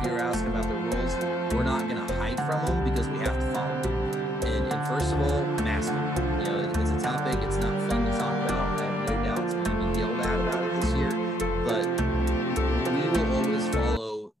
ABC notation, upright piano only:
X:1
M:4/4
L:1/8
Q:1/4=103
K:F
V:1 name="Upright piano"
F, A, z C F, A, z C | D, G, z C D, G, z C | D, F, z A, D, F, z A, | D, G, z B, D, D z B, |
F, A, z A F, A, z A | F, A, z A F, A, z A |]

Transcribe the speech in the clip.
you're asking about the rules, we're not going to hide from them because we have to follow them. And, and first of all, masking. You know, it, it's a topic, it's not fun to talk about. I have no doubts I'm going to be yelled at about it this year, but we will always follow